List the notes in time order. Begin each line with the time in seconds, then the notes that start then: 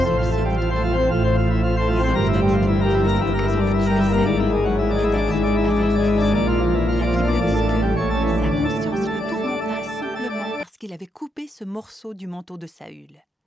0.05 A1 A2 C5
0.18 F4
0.32 A3
0.45 G3
0.57 F4
0.70 C5
0.75 A3
0.84 F4
0.93 C4
0.97 C5
1.11 A1 A2 F4
1.24 C5
1.37 F4
1.50 E4
1.64 F4
1.76 C5
1.80 A3
1.89 F4
1.98 C4
2.03 C5
2.15 G1 G2 A#4
2.28 E4
2.41 G3
2.53 F3
2.68 E4
2.81 A#4
2.85 G3
2.94 E4
3.03 A#3
3.08 A#4
3.20 G1 G2 E4
3.34 A#4
3.46 E4
3.60 D4
3.74 E4
3.86 A#4
3.91 G3
4.00 E4
4.09 A#3
4.13 A#4
4.26 G#1 G#2 D5
4.39 E4
4.52 G#3
4.65 F#3
4.78 E4
4.91 D5
4.96 G#3
5.03 E4
5.13 D4
5.18 D5
5.30 G#1 G#2 E4
5.43 D5
5.56 E4
5.70 D4
5.82 E4
5.95 D5
6.00 G#3
6.08 E4
6.17 D4
6.21 D5
6.34 A#1 A#2 D5
6.47 F4
6.61 F3
6.75 E3
6.88 F4
7.02 D5
7.06 F3
7.15 F4
7.24 D4
7.28 D5
7.41 A1 A2 D5
7.54 A4
7.60 D4
7.68 A3
7.82 G3
7.96 A1 A2 C#5
8.10 A4
8.14 C#4
8.24 E3
8.37 D3
8.51 D2 D3 D5
8.65 A4
8.78 A3
8.93 G3
9.07 A4
9.20 D5
9.25 A3
9.34 A4
9.43 D4
9.47 D5
9.61 A3 A4
9.75 D5
9.88 A4
10.02 G4
10.15 A4
10.30 D5
10.34 A3
10.43 A4
10.52 D4
10.57 D5